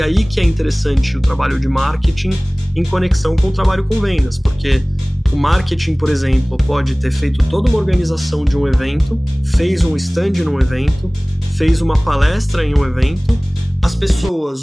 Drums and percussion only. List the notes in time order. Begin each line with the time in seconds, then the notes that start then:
0.17 kick, closed hi-hat
0.43 kick, closed hi-hat
0.70 closed hi-hat
0.97 kick, closed hi-hat
1.24 kick, closed hi-hat
1.50 closed hi-hat
1.77 closed hi-hat
2.04 kick, closed hi-hat
2.31 closed hi-hat
2.45 closed hi-hat
2.58 closed hi-hat
2.84 closed hi-hat
3.11 kick, closed hi-hat
3.38 kick, closed hi-hat
3.64 kick, closed hi-hat
3.91 closed hi-hat
4.18 kick, closed hi-hat
4.45 kick, closed hi-hat
4.72 kick, closed hi-hat
4.99 closed hi-hat
5.26 kick, closed hi-hat
5.52 kick, closed hi-hat
5.79 closed hi-hat
6.06 closed hi-hat
6.33 kick, closed hi-hat
6.59 kick, closed hi-hat
6.86 closed hi-hat
7.13 closed hi-hat
7.40 kick, closed hi-hat
7.67 kick, closed hi-hat
7.93 kick, closed hi-hat
8.20 closed hi-hat
8.47 kick, closed hi-hat
8.73 kick, closed hi-hat
9.00 kick, closed hi-hat
9.27 closed hi-hat
9.54 kick, closed hi-hat
9.81 kick, closed hi-hat
10.07 closed hi-hat
10.34 closed hi-hat
10.61 kick, closed hi-hat
10.88 kick, closed hi-hat
11.15 closed hi-hat
11.28 closed hi-hat
11.42 closed hi-hat
11.68 kick, closed hi-hat
11.95 kick, closed hi-hat
12.22 kick, closed hi-hat
12.49 closed hi-hat
12.76 kick, closed hi-hat
13.02 kick, closed hi-hat
13.16 closed hi-hat
13.29 kick, closed hi-hat
13.43 closed hi-hat
13.56 closed hi-hat
13.83 kick, closed hi-hat
14.10 kick, snare
14.23 snare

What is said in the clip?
aí que é interessante o trabalho de marketing em conexão com o trabalho com vendas, porque o marketing, por exemplo, pode ter feito toda uma organização de um evento, fez um stand num evento, fez uma palestra em um evento, as pessoas,